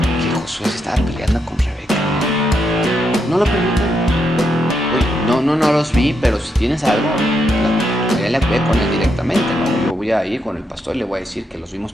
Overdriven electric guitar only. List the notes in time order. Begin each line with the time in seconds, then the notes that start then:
0.02 E2 B2 E3
0.35 muted overdriven electric guitar stroke
0.97 E2 B2
1.29 muted overdriven electric guitar stroke
1.91 G2 D3 G3
2.22 D3 A3 D4
2.53 A2 E3 A3
2.85 B2 F#3 B3
3.15 E2 B2
3.46 A#2 F3 A#3
4.08 E2 B2 E3
4.70 D3 A3 D4
5.01 E2 B2 E3
5.33 muted overdriven electric guitar stroke
5.94 E2 B2
6.25 muted overdriven electric guitar stroke
6.87 G2 D3 G3
7.19 D3 A3 D4
7.49 A2 E3 A3
7.79 B2 F#3 B3
8.12 E2 B2
8.42 E2 B2 E3
8.73 G2 D3 G3
9.04 E2 B2
9.35 E2 B2 E3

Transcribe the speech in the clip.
que Josué se estaba peleando con Rebeca? Mí? No lo permitan. Oye, no, no, no los vi, pero si tienes algo, ve con él directamente, ¿no? Yo voy a ir con el pastor y le voy a decir que los vimos